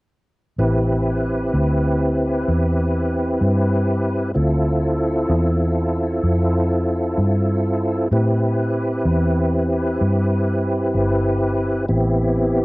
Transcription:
0.58 1.50 A1 medium
0.58 4.31 C4 medium
0.58 4.32 E4 medium
0.58 4.32 G4 medium
0.58 4.32 B4 medium
1.54 2.45 D2 medium
2.48 3.39 E2 medium
3.41 4.32 G2 medium
4.34 5.27 D2 medium
4.34 8.08 C4 medium
4.34 8.08 E4 medium
4.34 8.08 F4 medium
4.34 8.08 A4 medium
5.29 6.21 E2 medium
6.23 7.15 F2 medium
7.18 8.09 G2 medium
8.11 9.03 A2 medium
8.11 11.86 C4 medium
8.11 11.86 E4 medium
8.11 11.86 G4 medium
8.11 11.86 B4 medium
9.05 9.97 E2 loud
10.01 10.92 G2 medium
10.94 11.86 G1 medium
11.88 12.65 A1 medium
11.88 12.65 B3 medium
11.88 12.65 C4 medium
11.88 12.65 E4 medium
11.88 12.65 G4 medium

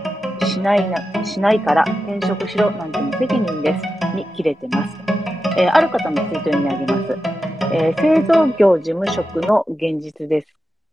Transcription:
0.00 0.39 G#2 medium
0.00 0.39 G#4 medium
0.00 0.39 G#5 medium
0.05 0.23 D#4 medium
0.24 0.41 C4 soft
0.41 0.64 C#4 medium
0.41 1.12 G#4 medium
0.41 0.64 E5 medium
0.78 1.00 F#3 medium
0.78 0.95 E5 medium
0.96 1.84 G#5 medium
1.15 1.37 G#3 medium
1.15 1.84 E4 medium
1.51 1.68 A3 medium
1.69 1.86 B3 medium
1.86 2.09 A3 medium
1.86 2.09 F#4 medium
1.86 2.56 F#5 medium
2.22 2.44 F#3 medium
2.22 2.39 G#4 medium
2.40 2.57 A4 medium
2.58 2.80 G#3 medium
2.58 2.80 G#4 medium
2.58 2.80 E5 medium
2.94 3.16 A3 medium
2.94 3.98 F#4 medium
2.94 3.11 D#5 medium
3.13 3.29 C#5 medium
3.30 3.52 G#3 medium
3.30 3.47 C5 medium
3.48 3.65 D#5 medium
3.66 3.88 F#3 medium
3.66 3.83 E5 medium
3.84 4.00 F#5 medium
4.02 4.70 E3 medium
4.02 4.70 E4 medium
4.02 4.70 G#5 medium
4.73 4.95 G#3 medium
4.73 5.42 D#4 medium
4.73 4.95 G#5 medium
5.08 5.25 G#3 medium
5.08 5.30 C#5 medium
5.27 6.13 A#3 medium
5.45 5.67 C#4 medium
5.45 5.48 D#5 medium
5.52 5.58 E5 medium
5.58 5.72 D#5 medium
5.81 6.03 B3 medium
5.81 5.98 E5 medium
5.99 6.16 F#5 medium
6.16 6.86 G#3 medium
6.16 6.34 C#4 medium
6.16 6.39 E5 medium
6.35 6.52 D#4 medium
6.53 6.70 E4 medium
6.53 6.75 C#5 medium
6.70 6.88 F#4 medium
6.88 7.11 G3 medium
6.88 7.58 G4 medium
6.88 7.11 D#5 medium
7.25 7.42 E3 medium
7.25 7.47 E5 medium
7.43 7.60 D#3 medium
7.61 7.78 C#3 medium
7.61 8.31 A#4 medium
7.61 7.83 D#5 medium
7.79 7.97 D#3 medium
7.98 8.15 E3 medium
7.98 8.20 C#5 medium
8.16 8.33 G3 medium
8.33 9.04 G#3 medium
8.33 9.04 G#4 medium
8.33 9.04 B4 medium
9.07 9.29 E2 soft
9.07 9.49 B3 medium
9.07 9.49 G#4 soft
9.07 9.29 E5 medium
9.43 9.49 F#2 medium
9.43 9.49 A#4 medium

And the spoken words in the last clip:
しないな、しないから転職しろなんて無責任です。に切れてます。えーある方のツイートを読み上げます。えー製造業事務職の現実です